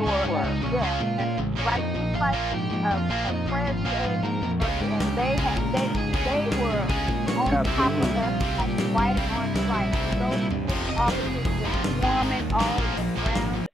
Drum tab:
CC |----------------|----------------|----------------|----------------|
HH |----------------|----------------|----------------|o---o---o---o---|
SD |----------------|----------------|----------------|----o-------o---|
FT |----------------|----------------|----------------|----------------|
BD |----------------|----------------|----------------|o-------o-o---o-|

CC |----------------|----------------|----------------|x---------------|
HH |o---o---o---o---|o---o---o---o---|o---o---o-------|----o---o---o---|
SD |----o-------o---|----o-------o---|----o-------o---|----o-------o---|
FT |----------------|----------------|--------------o-|----------------|
BD |o-------o-o---o-|o-------o-o---o-|o-------o-o-----|o--o----o--o--o-|

CC |----------------|
HH |o---o---o---o---|
SD |----o-------o---|
FT |----------------|
BD |---o--o----o----|